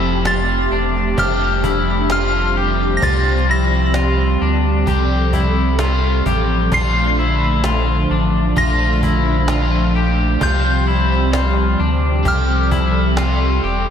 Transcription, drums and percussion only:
0, 0, Header, 1, 2, 480
1, 0, Start_track
1, 0, Tempo, 923077
1, 1574, Time_signature, 4, 2, 24, 8
1, 7230, End_track
2, 0, Start_track
2, 0, Title_t, "Cajon"
2, 132, Note_on_c, 9, 38, 119
2, 184, Note_off_c, 9, 38, 0
2, 371, Note_on_c, 9, 38, 28
2, 423, Note_off_c, 9, 38, 0
2, 611, Note_on_c, 9, 36, 104
2, 663, Note_off_c, 9, 36, 0
2, 851, Note_on_c, 9, 36, 95
2, 903, Note_off_c, 9, 36, 0
2, 1091, Note_on_c, 9, 38, 116
2, 1143, Note_off_c, 9, 38, 0
2, 1332, Note_on_c, 9, 38, 25
2, 1384, Note_off_c, 9, 38, 0
2, 1572, Note_on_c, 9, 36, 112
2, 1624, Note_off_c, 9, 36, 0
2, 1815, Note_on_c, 9, 38, 32
2, 1867, Note_off_c, 9, 38, 0
2, 2049, Note_on_c, 9, 38, 116
2, 2101, Note_off_c, 9, 38, 0
2, 2291, Note_on_c, 9, 38, 26
2, 2343, Note_off_c, 9, 38, 0
2, 2532, Note_on_c, 9, 36, 97
2, 2584, Note_off_c, 9, 36, 0
2, 2772, Note_on_c, 9, 36, 93
2, 2824, Note_off_c, 9, 36, 0
2, 3009, Note_on_c, 9, 38, 111
2, 3061, Note_off_c, 9, 38, 0
2, 3254, Note_on_c, 9, 36, 95
2, 3306, Note_off_c, 9, 36, 0
2, 3493, Note_on_c, 9, 36, 111
2, 3545, Note_off_c, 9, 36, 0
2, 3735, Note_on_c, 9, 38, 33
2, 3787, Note_off_c, 9, 38, 0
2, 3972, Note_on_c, 9, 38, 122
2, 4024, Note_off_c, 9, 38, 0
2, 4211, Note_on_c, 9, 38, 25
2, 4263, Note_off_c, 9, 38, 0
2, 4454, Note_on_c, 9, 36, 101
2, 4506, Note_off_c, 9, 36, 0
2, 4694, Note_on_c, 9, 36, 84
2, 4746, Note_off_c, 9, 36, 0
2, 4929, Note_on_c, 9, 38, 109
2, 4981, Note_off_c, 9, 38, 0
2, 5172, Note_on_c, 9, 38, 26
2, 5224, Note_off_c, 9, 38, 0
2, 5413, Note_on_c, 9, 36, 109
2, 5465, Note_off_c, 9, 36, 0
2, 5656, Note_on_c, 9, 38, 32
2, 5708, Note_off_c, 9, 38, 0
2, 5893, Note_on_c, 9, 38, 116
2, 5945, Note_off_c, 9, 38, 0
2, 6130, Note_on_c, 9, 38, 26
2, 6182, Note_off_c, 9, 38, 0
2, 6371, Note_on_c, 9, 36, 96
2, 6423, Note_off_c, 9, 36, 0
2, 6611, Note_on_c, 9, 36, 92
2, 6663, Note_off_c, 9, 36, 0
2, 6848, Note_on_c, 9, 38, 117
2, 6900, Note_off_c, 9, 38, 0
2, 7094, Note_on_c, 9, 38, 26
2, 7146, Note_off_c, 9, 38, 0
2, 7230, End_track
0, 0, End_of_file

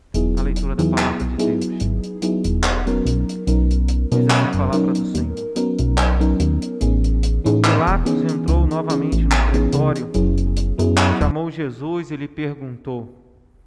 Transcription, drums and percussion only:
0, 0, Header, 1, 2, 480
1, 0, Start_track
1, 0, Key_signature, 5, "major"
1, 0, Tempo, 833333
1, 83, Time_signature, 4, 2, 24, 8
1, 6517, End_track
2, 0, Start_track
2, 0, Title_t, "Drums"
2, 82, Note_on_c, 9, 42, 64
2, 140, Note_off_c, 9, 42, 0
2, 213, Note_on_c, 9, 42, 45
2, 270, Note_off_c, 9, 42, 0
2, 323, Note_on_c, 9, 42, 86
2, 381, Note_off_c, 9, 42, 0
2, 455, Note_on_c, 9, 42, 61
2, 513, Note_off_c, 9, 42, 0
2, 560, Note_on_c, 9, 42, 64
2, 563, Note_on_c, 9, 39, 99
2, 618, Note_off_c, 9, 42, 0
2, 620, Note_off_c, 9, 39, 0
2, 690, Note_on_c, 9, 42, 36
2, 747, Note_off_c, 9, 42, 0
2, 804, Note_on_c, 9, 42, 91
2, 861, Note_off_c, 9, 42, 0
2, 931, Note_on_c, 9, 42, 64
2, 989, Note_off_c, 9, 42, 0
2, 1037, Note_on_c, 9, 42, 66
2, 1094, Note_off_c, 9, 42, 0
2, 1173, Note_on_c, 9, 42, 40
2, 1230, Note_off_c, 9, 42, 0
2, 1280, Note_on_c, 9, 42, 94
2, 1338, Note_off_c, 9, 42, 0
2, 1408, Note_on_c, 9, 42, 61
2, 1465, Note_off_c, 9, 42, 0
2, 1517, Note_on_c, 9, 39, 97
2, 1520, Note_on_c, 9, 42, 64
2, 1575, Note_off_c, 9, 39, 0
2, 1577, Note_off_c, 9, 42, 0
2, 1653, Note_on_c, 9, 42, 39
2, 1711, Note_off_c, 9, 42, 0
2, 1767, Note_on_c, 9, 42, 91
2, 1824, Note_off_c, 9, 42, 0
2, 1897, Note_on_c, 9, 42, 56
2, 1955, Note_off_c, 9, 42, 0
2, 2002, Note_on_c, 9, 42, 66
2, 2059, Note_off_c, 9, 42, 0
2, 2136, Note_on_c, 9, 42, 47
2, 2194, Note_off_c, 9, 42, 0
2, 2238, Note_on_c, 9, 42, 93
2, 2295, Note_off_c, 9, 42, 0
2, 2371, Note_on_c, 9, 42, 61
2, 2429, Note_off_c, 9, 42, 0
2, 2477, Note_on_c, 9, 39, 114
2, 2482, Note_on_c, 9, 42, 64
2, 2535, Note_off_c, 9, 39, 0
2, 2540, Note_off_c, 9, 42, 0
2, 2608, Note_on_c, 9, 42, 43
2, 2666, Note_off_c, 9, 42, 0
2, 2723, Note_on_c, 9, 42, 82
2, 2781, Note_off_c, 9, 42, 0
2, 2852, Note_on_c, 9, 42, 61
2, 2909, Note_off_c, 9, 42, 0
2, 2966, Note_on_c, 9, 42, 68
2, 3023, Note_off_c, 9, 42, 0
2, 3093, Note_on_c, 9, 42, 42
2, 3150, Note_off_c, 9, 42, 0
2, 3203, Note_on_c, 9, 42, 95
2, 3260, Note_off_c, 9, 42, 0
2, 3332, Note_on_c, 9, 42, 60
2, 3390, Note_off_c, 9, 42, 0
2, 3442, Note_on_c, 9, 39, 102
2, 3446, Note_on_c, 9, 42, 57
2, 3499, Note_off_c, 9, 39, 0
2, 3503, Note_off_c, 9, 42, 0
2, 3578, Note_on_c, 9, 42, 39
2, 3636, Note_off_c, 9, 42, 0
2, 3685, Note_on_c, 9, 42, 94
2, 3743, Note_off_c, 9, 42, 0
2, 3814, Note_on_c, 9, 42, 61
2, 3871, Note_off_c, 9, 42, 0
2, 3922, Note_on_c, 9, 42, 67
2, 3980, Note_off_c, 9, 42, 0
2, 4056, Note_on_c, 9, 42, 44
2, 4114, Note_off_c, 9, 42, 0
2, 4166, Note_on_c, 9, 42, 98
2, 4223, Note_off_c, 9, 42, 0
2, 4297, Note_on_c, 9, 42, 62
2, 4354, Note_off_c, 9, 42, 0
2, 4402, Note_on_c, 9, 39, 107
2, 4402, Note_on_c, 9, 42, 60
2, 4459, Note_off_c, 9, 39, 0
2, 4459, Note_off_c, 9, 42, 0
2, 4534, Note_on_c, 9, 42, 38
2, 4592, Note_off_c, 9, 42, 0
2, 4645, Note_on_c, 9, 42, 85
2, 4702, Note_off_c, 9, 42, 0
2, 4774, Note_on_c, 9, 42, 61
2, 4831, Note_off_c, 9, 42, 0
2, 4883, Note_on_c, 9, 42, 64
2, 4940, Note_off_c, 9, 42, 0
2, 5017, Note_on_c, 9, 42, 39
2, 5074, Note_off_c, 9, 42, 0
2, 5125, Note_on_c, 9, 42, 93
2, 5183, Note_off_c, 9, 42, 0
2, 5254, Note_on_c, 9, 42, 62
2, 5312, Note_off_c, 9, 42, 0
2, 5365, Note_on_c, 9, 39, 118
2, 5367, Note_on_c, 9, 42, 55
2, 5422, Note_off_c, 9, 39, 0
2, 5424, Note_off_c, 9, 42, 0
2, 5495, Note_on_c, 9, 42, 45
2, 5553, Note_off_c, 9, 42, 0
2, 5602, Note_on_c, 9, 42, 94
2, 5660, Note_off_c, 9, 42, 0
2, 5735, Note_on_c, 9, 42, 59
2, 5792, Note_off_c, 9, 42, 0
2, 5842, Note_on_c, 9, 42, 60
2, 5899, Note_off_c, 9, 42, 0
2, 5977, Note_on_c, 9, 42, 45
2, 6034, Note_off_c, 9, 42, 0
2, 6086, Note_on_c, 9, 42, 87
2, 6144, Note_off_c, 9, 42, 0
2, 6217, Note_on_c, 9, 42, 66
2, 6275, Note_off_c, 9, 42, 0
2, 6320, Note_on_c, 9, 39, 119
2, 6326, Note_on_c, 9, 42, 61
2, 6377, Note_off_c, 9, 39, 0
2, 6384, Note_off_c, 9, 42, 0
2, 6457, Note_on_c, 9, 42, 41
2, 6515, Note_off_c, 9, 42, 0
2, 6517, End_track
0, 0, End_of_file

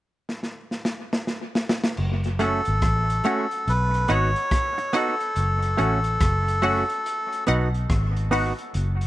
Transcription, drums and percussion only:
0, 0, Header, 1, 2, 480
1, 0, Start_track
1, 0, Tempo, 845785
1, 1122, Time_signature, 4, 2, 24, 8
1, 5145, End_track
2, 0, Start_track
2, 0, Title_t, "Drums"
2, 164, Note_on_c, 9, 38, 43
2, 220, Note_off_c, 9, 38, 0
2, 244, Note_on_c, 9, 38, 44
2, 300, Note_off_c, 9, 38, 0
2, 404, Note_on_c, 9, 38, 48
2, 461, Note_off_c, 9, 38, 0
2, 482, Note_on_c, 9, 38, 70
2, 539, Note_off_c, 9, 38, 0
2, 640, Note_on_c, 9, 38, 79
2, 697, Note_off_c, 9, 38, 0
2, 722, Note_on_c, 9, 38, 67
2, 779, Note_off_c, 9, 38, 0
2, 881, Note_on_c, 9, 38, 79
2, 938, Note_off_c, 9, 38, 0
2, 961, Note_on_c, 9, 38, 98
2, 1018, Note_off_c, 9, 38, 0
2, 1042, Note_on_c, 9, 38, 81
2, 1099, Note_off_c, 9, 38, 0
2, 1118, Note_on_c, 9, 49, 73
2, 1175, Note_off_c, 9, 49, 0
2, 1270, Note_on_c, 9, 42, 46
2, 1327, Note_off_c, 9, 42, 0
2, 1358, Note_on_c, 9, 42, 75
2, 1414, Note_off_c, 9, 42, 0
2, 1505, Note_on_c, 9, 42, 57
2, 1561, Note_off_c, 9, 42, 0
2, 1599, Note_on_c, 9, 42, 92
2, 1602, Note_on_c, 9, 36, 104
2, 1603, Note_on_c, 9, 37, 109
2, 1656, Note_off_c, 9, 42, 0
2, 1659, Note_off_c, 9, 36, 0
2, 1659, Note_off_c, 9, 37, 0
2, 1758, Note_on_c, 9, 42, 55
2, 1815, Note_off_c, 9, 42, 0
2, 1837, Note_on_c, 9, 42, 62
2, 1894, Note_off_c, 9, 42, 0
2, 1993, Note_on_c, 9, 42, 57
2, 2050, Note_off_c, 9, 42, 0
2, 2086, Note_on_c, 9, 42, 71
2, 2143, Note_off_c, 9, 42, 0
2, 2237, Note_on_c, 9, 42, 51
2, 2293, Note_off_c, 9, 42, 0
2, 2316, Note_on_c, 9, 42, 67
2, 2373, Note_off_c, 9, 42, 0
2, 2474, Note_on_c, 9, 42, 44
2, 2530, Note_off_c, 9, 42, 0
2, 2562, Note_on_c, 9, 36, 109
2, 2563, Note_on_c, 9, 37, 99
2, 2563, Note_on_c, 9, 42, 82
2, 2618, Note_off_c, 9, 36, 0
2, 2620, Note_off_c, 9, 37, 0
2, 2620, Note_off_c, 9, 42, 0
2, 2715, Note_on_c, 9, 42, 45
2, 2771, Note_off_c, 9, 42, 0
2, 2798, Note_on_c, 9, 42, 75
2, 2855, Note_off_c, 9, 42, 0
2, 2953, Note_on_c, 9, 42, 46
2, 3010, Note_off_c, 9, 42, 0
2, 3041, Note_on_c, 9, 42, 78
2, 3097, Note_off_c, 9, 42, 0
2, 3192, Note_on_c, 9, 42, 53
2, 3249, Note_off_c, 9, 42, 0
2, 3281, Note_on_c, 9, 42, 79
2, 3338, Note_off_c, 9, 42, 0
2, 3428, Note_on_c, 9, 42, 56
2, 3484, Note_off_c, 9, 42, 0
2, 3521, Note_on_c, 9, 42, 97
2, 3522, Note_on_c, 9, 36, 120
2, 3525, Note_on_c, 9, 37, 99
2, 3578, Note_off_c, 9, 42, 0
2, 3579, Note_off_c, 9, 36, 0
2, 3581, Note_off_c, 9, 37, 0
2, 3679, Note_on_c, 9, 42, 60
2, 3736, Note_off_c, 9, 42, 0
2, 3757, Note_on_c, 9, 46, 52
2, 3814, Note_off_c, 9, 46, 0
2, 3914, Note_on_c, 9, 42, 60
2, 3971, Note_off_c, 9, 42, 0
2, 4007, Note_on_c, 9, 42, 69
2, 4063, Note_off_c, 9, 42, 0
2, 4157, Note_on_c, 9, 42, 54
2, 4214, Note_off_c, 9, 42, 0
2, 4237, Note_on_c, 9, 42, 68
2, 4294, Note_off_c, 9, 42, 0
2, 4395, Note_on_c, 9, 42, 45
2, 4452, Note_off_c, 9, 42, 0
2, 4481, Note_on_c, 9, 36, 103
2, 4482, Note_on_c, 9, 42, 80
2, 4483, Note_on_c, 9, 37, 101
2, 4538, Note_off_c, 9, 36, 0
2, 4539, Note_off_c, 9, 37, 0
2, 4539, Note_off_c, 9, 42, 0
2, 4634, Note_on_c, 9, 42, 48
2, 4691, Note_off_c, 9, 42, 0
2, 4717, Note_on_c, 9, 46, 62
2, 4774, Note_off_c, 9, 46, 0
2, 4873, Note_on_c, 9, 42, 46
2, 4929, Note_off_c, 9, 42, 0
2, 4961, Note_on_c, 9, 42, 82
2, 5018, Note_off_c, 9, 42, 0
2, 5114, Note_on_c, 9, 42, 53
2, 5145, Note_off_c, 9, 42, 0
2, 5145, End_track
0, 0, End_of_file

